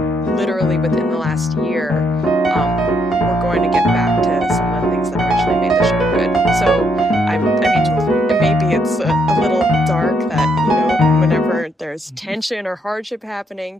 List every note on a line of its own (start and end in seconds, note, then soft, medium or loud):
0.00 0.23 D#2 medium
0.00 0.23 D#3 medium
0.27 0.49 G#3 medium
0.27 0.49 A#3 soft
0.27 0.49 B3 soft
0.27 0.49 F#4 medium
0.60 0.88 D#2 medium
0.60 0.88 D#3 medium
0.91 1.14 G#3 medium
0.91 1.14 A#3 soft
0.91 1.14 B3 medium
0.91 1.14 F#4 medium
1.24 1.53 D#2 medium
1.56 1.79 G#3 medium
1.56 1.79 A#3 soft
1.56 1.79 B3 soft
1.56 1.79 F#4 medium
1.90 2.18 D#2 medium
1.90 2.18 D#3 medium
2.23 2.45 F#3 medium
2.23 2.45 C#4 medium
2.23 2.45 D#4 medium
2.23 2.45 F4 medium
2.23 2.45 D#5 medium
2.45 2.56 F#5 medium
2.56 2.83 A#1 medium
2.56 2.77 F5 medium
2.78 3.07 D#5 medium
2.88 3.09 F#3 medium
2.88 3.10 C#4 soft
2.88 3.10 D#4 soft
2.88 3.10 F4 medium
3.12 3.51 F5 medium
3.21 3.49 A#1 medium
3.53 3.75 F#3 medium
3.53 3.75 C#4 soft
3.53 3.75 D#4 soft
3.53 3.75 F4 medium
3.53 3.75 F5 medium
3.74 3.85 G#5 loud
3.85 4.13 A#1 medium
3.85 4.13 A#2 medium
3.85 4.07 F#5 medium
4.07 4.37 F5 medium
4.17 4.39 F#3 medium
4.17 4.39 C#4 medium
4.17 4.39 D#4 soft
4.17 4.40 F4 medium
4.41 4.81 F#5 medium
4.50 4.78 A#1 medium
4.82 5.04 F#3 medium
4.82 5.04 C#4 soft
4.82 5.05 D#4 medium
4.82 5.05 F4 medium
5.15 5.43 A#1 medium
5.15 5.28 F#5 medium
5.30 5.39 G#5 medium
5.39 5.48 F#5 medium
5.47 5.69 F#3 medium
5.47 5.69 C#4 soft
5.47 5.69 D#4 medium
5.47 5.69 F4 medium
5.47 5.69 F5 medium
5.70 5.81 D#5 loud
5.80 6.08 A#1 medium
5.80 6.01 C#5 medium
6.00 6.12 B4 medium
6.12 6.34 F#3 medium
6.12 6.34 C#4 medium
6.12 6.34 D#4 medium
6.12 6.35 F4 medium
6.12 6.34 C#5 medium
6.35 6.45 F5 loud
6.45 6.73 A#1 medium
6.45 6.66 F#5 loud
6.66 6.73 C#5 loud
6.78 6.99 F#3 medium
6.78 7.00 C#4 soft
6.78 7.00 D#4 soft
6.78 7.00 F4 medium
6.98 7.10 F5 medium
7.10 7.38 G#2 medium
7.10 7.32 F#5 medium
7.32 7.43 A#4 medium
7.42 7.64 G#3 medium
7.42 7.64 A#3 medium
7.42 7.64 B3 medium
7.42 7.64 F#4 medium
7.46 7.64 D#5 medium
7.65 7.75 F#5 loud
7.75 8.03 D#2 medium
7.75 7.95 F5 medium
7.97 8.08 G#4 medium
8.07 8.29 G#3 medium
8.07 8.29 A#3 soft
8.07 8.29 B3 soft
8.07 8.29 F#4 medium
8.07 8.29 B4 medium
8.30 8.40 D#5 medium
8.40 8.68 D#2 medium
8.40 8.72 F5 medium
8.72 8.94 G#3 medium
8.72 8.94 A#3 medium
8.72 8.94 B3 medium
8.72 8.94 F#4 medium
9.04 9.33 D#2 medium
9.10 9.27 A#5 medium
9.28 9.38 G#5 medium
9.36 9.59 G#3 medium
9.36 9.59 A#3 soft
9.36 9.59 B3 medium
9.36 9.59 F#4 medium
9.42 9.59 F#5 medium
9.61 9.71 F5 loud
9.69 9.98 D#2 medium
9.74 10.02 F#5 medium
10.02 10.24 G#3 medium
10.02 10.24 A#3 medium
10.02 10.24 B3 medium
10.02 10.24 F#4 medium
10.34 10.62 D#2 medium
10.38 10.56 B5 loud
10.57 10.68 A#5 medium
10.67 10.89 G#3 medium
10.67 10.89 A#3 soft
10.67 10.89 B3 medium
10.67 10.89 F#4 medium
10.67 10.89 G#5 medium
10.89 11.00 F#5 loud
10.99 11.27 D#2 medium
10.99 11.28 D#3 medium
10.99 11.31 A#5 medium
11.31 11.54 G#3 medium
11.31 11.53 A#3 medium
11.31 11.54 B3 medium
11.31 11.54 F#4 medium